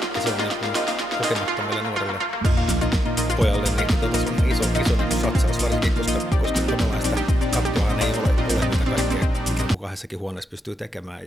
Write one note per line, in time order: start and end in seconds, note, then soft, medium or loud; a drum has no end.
0.00 0.21 A#1 medium
0.00 1.45 C3 medium
0.00 1.44 D#3 medium
0.00 0.12 A#3 medium
0.00 0.49 D4 medium
0.00 0.12 D#4 medium
0.00 0.11 F4 loud
0.00 0.12 F4 medium
0.00 1.45 G4 medium
0.00 0.12 D#5 loud
0.00 kick loud
0.00 snare loud
0.00 closed hi-hat medium
0.00 riser medium
0.15 0.36 A#2 loud
0.15 0.23 A#3 medium
0.15 0.36 A#3 medium
0.15 0.36 D#4 medium
0.15 0.36 F4 medium
0.15 0.36 F5 loud
0.15 snare medium
0.15 closed hi-hat soft
0.27 0.45 A#1 loud
0.27 0.35 A#3 medium
0.27 snare loud
0.27 open hi-hat loud
0.39 0.49 A#2 loud
0.39 0.49 A#3 medium
0.39 0.49 D#4 medium
0.39 0.47 F4 medium
0.39 0.49 F4 medium
0.39 0.49 D#5 loud
0.39 snare medium
0.39 closed hi-hat medium
0.51 0.69 A#1 loud
0.51 0.61 A#2 loud
0.51 0.61 A#3 medium
0.51 1.47 C4 medium
0.51 0.61 D#4 medium
0.51 0.59 F4 loud
0.51 0.61 F4 medium
0.51 0.61 D#5 loud
0.51 kick loud
0.51 snare loud
0.51 closed hi-hat medium
0.64 0.73 A#2 loud
0.64 0.71 A#3 medium
0.64 0.73 A#3 medium
0.64 0.73 D#4 medium
0.64 0.73 F4 medium
0.64 0.73 F5 loud
0.64 snare medium
0.64 closed hi-hat soft
0.75 0.93 A#1 loud
0.75 0.85 A#2 loud
0.75 0.85 A#3 medium
0.75 0.85 D#4 medium
0.75 0.84 F4 loud
0.75 0.85 F4 medium
0.75 0.85 D#5 loud
0.75 snare loud
0.75 open hi-hat loud
0.88 0.98 A#2 medium
0.88 0.96 A#3 medium
0.88 0.98 A#3 medium
0.88 0.98 D#4 medium
0.88 0.98 F4 medium
0.88 0.98 F5 loud
0.88 snare medium
0.88 open hi-hat medium
0.99 1.18 A#1 medium
0.99 1.09 A#2 loud
0.99 1.09 A#3 medium
0.99 1.09 D#4 medium
0.99 1.08 F4 loud
0.99 1.09 F4 medium
0.99 1.09 D#5 loud
0.99 kick loud
0.99 snare loud
0.99 closed hi-hat medium
1.12 1.22 A#2 medium
1.12 1.20 A#3 medium
1.12 1.22 A#3 medium
1.12 1.22 D#4 medium
1.12 1.22 F4 medium
1.12 1.22 F5 loud
1.12 snare medium
1.12 closed hi-hat soft
1.24 1.42 A#1 medium
1.24 1.33 A#2 loud
1.24 1.33 A#3 medium
1.24 1.33 D#4 medium
1.24 1.32 F4 loud
1.24 1.33 F4 medium
1.24 1.33 D#5 loud
1.24 snare loud
1.24 open hi-hat loud
1.36 1.46 A#2 loud
1.36 1.44 A#3 medium
1.36 1.46 A#3 medium
1.36 1.46 D#4 medium
1.36 1.46 F4 medium
1.36 1.46 F5 loud
1.36 snare medium
1.36 closed hi-hat medium
1.48 1.56 F4 loud
1.60 1.68 A#3 medium
1.72 1.80 F4 loud
1.85 1.92 A#3 medium
1.96 2.05 F4 loud
2.09 2.17 A#3 medium
2.20 2.29 F4 loud
2.20 high tom medium
2.33 2.41 A#3 medium
2.33 mid tom medium
2.44 2.63 A#1 loud
2.44 2.54 A#2 loud
2.44 6.28 D#3 medium
2.44 6.28 F3 medium
2.44 6.28 A#3 medium
2.44 2.54 A#3 medium
2.44 2.54 D#4 medium
2.44 6.28 F4 medium
2.44 2.53 F4 loud
2.44 2.54 F4 medium
2.44 2.54 D#5 loud
2.44 kick loud
2.44 closed hi-hat medium
2.44 crash loud
2.44 sub drop medium
2.44 shaker soft
2.57 2.78 A#2 loud
2.57 2.65 A#3 medium
2.57 2.78 A#3 medium
2.57 2.78 D#4 medium
2.57 2.78 F4 medium
2.57 2.78 F5 loud
2.57 closed hi-hat soft
2.69 2.87 A#1 loud
2.69 2.77 A#3 medium
2.69 snare medium
2.69 open hi-hat loud
2.69 shaker medium
2.81 2.94 A#2 loud
2.81 2.94 A#3 medium
2.81 2.94 D#4 medium
2.81 2.89 F4 medium
2.81 2.94 F4 medium
2.81 2.94 D#5 loud
2.81 closed hi-hat medium
2.81 shaker soft
2.93 3.11 A#1 medium
2.93 3.01 A#3 medium
2.93 kick loud
2.93 snare loud
2.93 closed hi-hat medium
2.93 shaker soft
3.06 3.14 A#2 medium
3.06 3.13 A#3 medium
3.06 3.14 A#3 medium
3.06 3.14 D#4 medium
3.06 3.14 F4 medium
3.06 3.14 D#5 medium
3.06 closed hi-hat soft
3.17 3.35 A#1 medium
3.17 3.38 A#2 medium
3.17 3.26 A#3 medium
3.17 3.38 A#3 medium
3.17 3.38 D#4 medium
3.17 3.38 F4 medium
3.17 3.38 D#5 medium
3.17 open hi-hat loud
3.17 shaker medium
3.30 3.38 F4 medium
3.30 closed hi-hat medium
3.30 shaker soft
3.41 3.51 A#1 medium
3.41 3.52 A#2 loud
3.41 3.50 A#3 medium
3.41 3.52 A#3 medium
3.41 3.52 D#4 medium
3.41 3.52 F4 medium
3.41 3.52 F5 loud
3.41 kick loud
3.41 closed hi-hat medium
3.41 shaker soft
3.54 3.67 A#2 medium
3.54 3.62 A#3 medium
3.54 3.67 A#3 medium
3.54 3.67 D#4 medium
3.54 3.67 F4 medium
3.54 3.67 D#5 loud
3.54 closed hi-hat soft
3.54 shaker soft
3.66 3.84 A#1 medium
3.66 3.74 A#3 medium
3.66 open hi-hat loud
3.66 shaker medium
3.78 3.91 A#2 medium
3.78 3.91 A#3 medium
3.78 3.91 D#4 medium
3.78 3.86 F4 loud
3.78 3.91 F4 medium
3.78 3.91 D#5 medium
3.78 closed hi-hat medium
3.78 shaker soft
3.90 3.99 A#1 loud
3.90 3.98 A#3 medium
3.90 kick loud
3.90 snare loud
3.90 closed hi-hat medium
3.90 shaker soft
4.02 4.11 A#2 loud
4.02 4.10 A#3 medium
4.02 4.11 A#3 medium
4.02 4.11 D#4 medium
4.02 4.11 F4 medium
4.02 4.11 F5 loud
4.02 closed hi-hat soft
4.02 shaker soft
4.14 4.23 A#1 medium
4.14 4.35 A#2 loud
4.14 4.35 A#3 medium
4.14 4.22 D#4 loud
4.14 4.35 D#4 medium
4.14 4.35 F4 medium
4.14 4.35 D#5 loud
4.14 open hi-hat loud
4.14 shaker medium
4.26 4.34 A#3 medium
4.26 closed hi-hat medium
4.26 shaker soft
4.38 4.56 A#1 loud
4.38 4.48 A#2 loud
4.38 4.47 A#3 medium
4.38 4.48 A#3 medium
4.38 4.48 D#4 medium
4.38 4.48 F4 medium
4.38 4.48 D#5 loud
4.38 kick loud
4.38 closed hi-hat medium
4.38 shaker soft
4.51 4.72 A#2 loud
4.51 4.72 A#3 medium
4.51 4.72 D#4 medium
4.51 4.59 D#4 medium
4.51 4.72 F4 medium
4.51 4.72 F5 loud
4.51 closed hi-hat soft
4.62 4.80 A#1 loud
4.62 4.71 A#3 medium
4.62 open hi-hat loud
4.62 shaker medium
4.75 4.88 A#2 medium
4.75 4.88 A#3 medium
4.75 4.88 D#4 medium
4.75 4.83 D#4 medium
4.75 4.88 F4 medium
4.75 4.88 D#5 loud
4.75 closed hi-hat medium
4.75 shaker soft
4.86 5.05 A#1 medium
4.86 4.95 A#3 medium
4.86 kick loud
4.86 snare loud
4.86 closed hi-hat medium
4.86 shaker soft
4.99 5.08 A#2 medium
4.99 5.08 A#3 medium
4.99 5.07 C4 loud
4.99 5.08 D#4 medium
4.99 5.08 F4 medium
4.99 5.08 D#5 medium
4.99 closed hi-hat soft
5.11 5.29 A#1 medium
5.11 5.31 A#2 medium
5.11 5.31 A#3 medium
5.11 5.19 A#3 medium
5.11 5.31 D#4 medium
5.11 5.31 F4 medium
5.11 5.31 D#5 medium
5.11 open hi-hat loud
5.11 shaker medium
5.23 5.31 A#3 medium
5.23 closed hi-hat medium
5.23 shaker soft
5.35 5.44 A#1 medium
5.35 5.46 A#2 loud
5.35 5.46 A#3 medium
5.35 6.22 C4 loud
5.35 5.46 D#4 medium
5.35 5.46 F4 medium
5.35 5.46 F5 loud
5.35 kick loud
5.35 closed hi-hat medium
5.35 shaker soft
5.47 5.60 A#2 medium
5.47 5.60 A#3 medium
5.47 5.60 D#4 medium
5.47 5.60 F4 medium
5.47 5.60 D#5 loud
5.47 closed hi-hat soft
5.47 shaker soft
5.59 5.77 A#1 medium
5.59 open hi-hat loud
5.59 shaker medium
5.72 5.85 A#2 medium
5.72 5.85 A#3 medium
5.72 5.85 D#4 medium
5.72 5.85 F4 medium
5.72 5.85 D#5 medium
5.72 closed hi-hat medium
5.72 shaker soft
5.83 5.93 A#1 loud
5.83 kick loud
5.83 snare loud
5.83 closed hi-hat medium
5.83 shaker soft
5.96 6.05 A#2 loud
5.96 6.05 A#3 medium
5.96 6.05 D#4 medium
5.96 6.05 F4 medium
5.96 6.05 F5 loud
5.96 closed hi-hat soft
5.96 shaker soft
6.07 6.17 A#1 medium
6.07 6.29 A#3 loud
6.07 6.29 D#4 medium
6.07 6.29 F4 medium
6.07 6.29 D#5 loud
6.07 open hi-hat loud
6.07 shaker medium
6.20 closed hi-hat medium
6.20 shaker soft
6.32 6.50 A#1 loud
6.32 6.41 A#2 loud
6.32 9.74 G3 medium
6.32 6.41 C4 medium
6.32 9.74 C4 medium
6.32 9.74 D4 medium
6.32 6.41 D#4 medium
6.32 9.74 D#4 medium
6.32 6.41 G4 medium
6.32 6.40 G4 medium
6.32 6.41 D5 loud
6.32 kick loud
6.32 closed hi-hat soft
6.32 shaker soft
6.44 6.65 A#2 loud
6.44 6.52 C4 medium
6.44 6.65 C4 medium
6.44 6.65 D#4 medium
6.44 6.65 G4 medium
6.44 6.65 D#5 loud
6.44 closed hi-hat soft
6.56 6.74 A#1 loud
6.56 6.64 C4 medium
6.56 snare medium
6.56 open hi-hat loud
6.56 shaker medium
6.68 6.81 A#2 loud
6.68 6.81 C4 medium
6.68 6.81 D#4 medium
6.68 6.76 G4 loud
6.68 6.81 G4 medium
6.68 6.81 D5 loud
6.68 closed hi-hat medium
6.68 shaker soft
6.80 6.98 A#1 medium
6.80 6.88 C4 medium
6.80 kick loud
6.80 snare loud
6.80 closed hi-hat soft
6.80 shaker soft
6.93 7.01 A#2 medium
6.93 7.00 C4 medium
6.93 7.01 C4 medium
6.93 7.01 D#4 medium
6.93 7.01 G4 medium
6.93 7.01 D5 loud
6.93 closed hi-hat soft
7.04 7.22 A#1 medium
7.04 7.25 A#2 medium
7.04 7.13 C4 medium
7.04 7.25 C4 medium
7.04 7.25 D#4 medium
7.04 7.25 G4 medium
7.04 7.25 D5 medium
7.04 open hi-hat loud
7.04 shaker medium
7.17 7.25 G4 medium
7.17 closed hi-hat medium
7.17 shaker soft
7.28 7.38 A#1 medium
7.28 7.39 A#2 loud
7.28 7.39 C4 medium
7.28 7.37 C4 medium
7.28 7.39 D#4 medium
7.28 7.39 G4 medium
7.28 7.39 D#5 loud
7.28 kick loud
7.28 closed hi-hat medium
7.28 shaker soft
7.41 7.54 A#2 medium
7.41 7.49 C4 medium
7.41 7.54 C4 medium
7.41 7.54 D#4 medium
7.41 7.54 G4 medium
7.41 7.54 D5 loud
7.41 closed hi-hat soft
7.41 shaker soft
7.53 7.71 A#1 medium
7.53 7.61 C4 medium
7.53 open hi-hat loud
7.53 shaker medium
7.65 7.78 A#2 medium
7.65 7.78 C4 medium
7.65 7.78 D#4 medium
7.65 7.73 G4 loud
7.65 7.78 G4 medium
7.65 7.78 D5 medium
7.65 closed hi-hat medium
7.65 shaker soft
7.77 7.86 A#1 loud
7.77 7.85 C4 medium
7.77 kick loud
7.77 snare loud
7.77 closed hi-hat medium
7.77 shaker soft
7.89 7.98 A#2 loud
7.89 7.97 C4 medium
7.89 7.98 C4 medium
7.89 7.98 D#4 medium
7.89 7.98 G4 loud
7.89 7.98 D#5 loud
7.89 closed hi-hat soft
7.89 shaker soft
8.01 8.10 A#1 medium
8.01 8.22 A#2 loud
8.01 8.22 C4 medium
8.01 8.22 D#4 medium
8.01 8.09 F4 loud
8.01 8.22 G4 medium
8.01 8.22 D5 loud
8.01 open hi-hat loud
8.01 shaker medium
8.14 8.21 C4 medium
8.14 closed hi-hat medium
8.14 shaker soft
8.25 8.43 A#1 loud
8.25 8.35 A#2 loud
8.25 8.34 C4 medium
8.25 8.35 C4 medium
8.25 8.35 D#4 medium
8.25 8.35 G4 medium
8.25 8.35 D5 loud
8.25 kick loud
8.25 closed hi-hat soft
8.25 shaker soft
8.38 8.59 A#2 loud
8.38 8.59 C4 medium
8.38 8.59 D#4 medium
8.38 8.46 F4 medium
8.38 8.59 G4 medium
8.38 8.59 D#5 loud
8.38 closed hi-hat soft
8.49 8.68 A#1 loud
8.49 8.58 C4 medium
8.49 open hi-hat loud
8.49 shaker medium
8.62 8.75 A#2 loud
8.62 8.75 C4 medium
8.62 8.70 D#4 medium
8.62 8.75 D#4 medium
8.62 8.75 G4 medium
8.62 8.75 D5 loud
8.62 closed hi-hat medium
8.62 shaker soft
8.73 8.92 A#1 medium
8.73 8.82 C4 medium
8.73 kick loud
8.73 snare loud
8.73 closed hi-hat soft
8.73 shaker soft
8.86 8.95 A#2 medium
8.86 8.95 C4 medium
8.86 8.94 C4 loud
8.86 8.95 D#4 medium
8.86 8.95 G4 medium
8.86 8.95 D5 medium
8.86 closed hi-hat soft
8.98 9.16 A#1 medium
8.98 9.19 A#2 medium
8.98 9.06 C4 medium
8.98 9.19 C4 medium
8.98 9.19 D#4 medium
8.98 9.19 G4 medium
8.98 9.19 D5 medium
8.98 snare medium
8.98 open hi-hat loud
8.98 shaker medium
9.10 9.18 C4 medium
9.10 closed hi-hat medium
9.10 shaker soft
9.22 9.31 A#1 medium
9.22 9.33 A#2 medium
9.22 9.33 C4 medium
9.22 9.74 C4 loud
9.22 9.33 D#4 medium
9.22 9.33 G4 medium
9.22 9.33 D#5 loud
9.22 kick loud
9.22 closed hi-hat medium
9.22 shaker soft
9.35 9.48 A#2 medium
9.35 9.48 C4 medium
9.35 9.48 D#4 medium
9.35 9.48 G4 medium
9.35 9.48 D5 loud
9.35 closed hi-hat soft
9.35 shaker soft
9.46 9.64 A#1 medium
9.46 open hi-hat loud
9.46 shaker medium
9.59 9.69 A#2 medium
9.59 9.69 C4 medium
9.59 9.69 D#4 medium
9.59 9.69 G4 medium
9.59 9.69 D#5 medium
9.59 closed hi-hat medium
9.59 shaker soft
9.70 9.74 A#2 medium
9.70 9.74 A#2 loud
9.70 9.74 C4 medium
9.70 9.74 D#4 medium
9.70 9.74 G4 medium
9.70 9.74 D5 loud
9.70 kick loud
9.70 snare loud
9.70 closed hi-hat soft
9.70 shaker soft